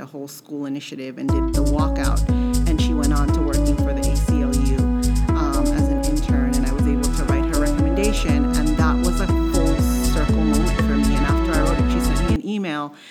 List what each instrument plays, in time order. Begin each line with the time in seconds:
1.29 analog synth pad G#3, felt piano E4, kick, shaker
1.53 sub bass G#1, felt piano D4, shaker
1.66 shaker
1.79 felt piano C#4, kick, shaker
1.85 analog synth pad G#4 B4
2.03 sub bass G#1, shaker
2.17 shaker
2.29 felt piano B3, kick, shaker
2.53 sub bass G#1, shaker
2.66 shaker
2.79 felt piano B3, kick, shaker
3.03 sub bass G#1, shaker
3.16 shaker
3.28 felt piano E4, kick, shaker
3.53 sub bass G#1, felt piano D4, shaker
3.66 shaker
3.78 felt piano C#4, kick, shaker
4.03 sub bass G#1, shaker
4.16 shaker
4.28 felt piano B3, kick, shaker
4.53 sub bass G#1, shaker
4.66 shaker
4.78 felt piano B3, kick, shaker
5.03 sub bass G#1, shaker
5.16 shaker
5.28 analog synth pad E3, felt piano E4, kick, shaker
5.50 analog synth pad B3, shaker
5.54 sub bass E1, felt piano D4
5.66 shaker
5.78 felt piano C#4, kick, shaker
6.04 sub bass E1, shaker
6.17 shaker
6.29 felt piano B3, kick, shaker
6.54 sub bass E1, shaker
6.67 analog synth pad E5, shaker
6.79 felt piano B3, kick, shaker
7.04 sub bass E1, shaker
7.16 shaker
7.29 felt piano E4, kick, shaker
7.54 sub bass E1, felt piano D4, shaker
7.66 shaker
7.78 felt piano C#4, kick, shaker
8.04 sub bass E1, shaker
8.16 shaker
8.29 felt piano B3, kick, shaker
8.54 sub bass E1, shaker
8.67 shaker
8.79 felt piano B3, kick, shaker
9.04 sub bass E1, shaker
9.17 shaker
9.29 analog synth pad F#3, felt piano E4, kick, shaker
9.54 sub bass F#1, felt piano C#4, analog synth pad C#4 A4, shaker
9.67 shaker
9.79 felt piano B3, kick, shaker
10.04 sub bass F#1, shaker
10.16 shaker
10.29 felt piano A3, kick, shaker
10.54 sub bass F#1, shaker
10.67 shaker
10.79 felt piano A3, kick, cross-stick, shaker
11.04 sub bass F#1, shaker
11.16 shaker
11.29 felt piano E4, kick, shaker
11.54 sub bass F#1, felt piano C#4, shaker
11.66 shaker
11.79 felt piano B3, kick, shaker
12.04 sub bass F#1, shaker
12.16 shaker
12.29 felt piano A3, kick, shaker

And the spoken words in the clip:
a whole school initiative and did the walkout. And she went on to working for the ACLU. Um, as an intern, and I was able to write her recommendation, and that was a full circle moment for me. And after I wrote it, she sent me an email,